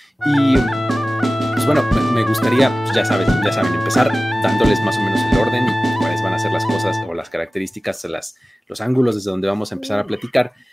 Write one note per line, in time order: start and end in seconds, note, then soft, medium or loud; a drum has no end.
0.21 7.01 A2 medium
0.21 0.34 F#5 medium
0.34 0.55 E5 medium
0.34 0.38 A5 medium
0.55 0.68 F#5 medium
0.55 concert bass drum medium
0.55 snare medium
0.68 0.73 A5 medium
0.72 0.89 E5 medium
0.72 snare soft
0.89 0.96 C#5 medium
0.89 snare medium
0.96 1.03 D5 medium
1.03 1.20 C#5 medium
1.03 snare soft
1.20 1.53 E5 medium
1.20 1.24 F#5 medium
1.20 snare medium
1.40 snare medium
1.53 1.74 E5 medium
1.53 1.57 F#5 medium
1.53 snare medium
1.74 1.92 C#5 medium
1.74 snare medium
1.91 2.26 D5 loud
1.91 concert bass drum medium
1.91 snare medium
2.08 snare soft
2.26 2.38 C#5 medium
2.26 snare soft
2.38 2.42 E5 medium
2.42 2.56 B4 medium
2.42 snare medium
2.56 2.91 A4 medium
2.56 2.59 C#5 medium
2.56 snare loud
2.91 2.95 A5 loud
2.91 snare soft
2.95 3.11 F#5 loud
3.11 3.28 E5 medium
3.11 snare medium
3.28 3.42 F#5 loud
3.28 concert bass drum medium
3.28 snare medium
3.42 3.63 E5 medium
3.42 3.46 A5 medium
3.42 snare soft
3.62 3.94 C#5 medium
3.62 snare medium
3.79 snare soft
3.94 4.10 E5 medium
3.94 3.97 F#5 medium
3.94 snare loud
4.10 4.32 G5 medium
4.10 4.14 A5 medium
4.10 snare medium
4.32 5.96 A5 loud
4.47 snare medium
4.64 concert bass drum medium
4.64 snare loud
4.81 snare soft
4.98 snare soft
5.15 snare medium
5.32 concert bass drum medium
5.32 snare loud
5.67 snare soft
5.84 snare medium
5.96 6.01 B5 medium
6.01 6.65 A5 medium
6.01 snare medium
6.65 6.69 B5 medium
6.69 7.01 A5 medium
6.69 snare medium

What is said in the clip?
Y pues bueno, me gustaría, pues ya saben, ya saben, empezar dándoles más o menos el orden y, cuáles van a ser las cosas o las características, las, los ángulos desde donde vamos a empezar a platicar